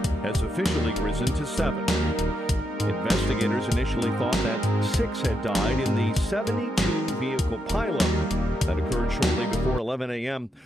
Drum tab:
HH |xxxxxxxx|xxxxxxxx|xxxxxxxx|xxxxxxxx|
SD |--o---o-|--o---o-|--o---o-|--o---o-|
BD |oo--o---|o---o---|oo--o---|o---o---|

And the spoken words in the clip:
has officially risen to seven. Investigators initially thought that six had died in the 72 vehicle pileup that occurred shortly before 11 a.m.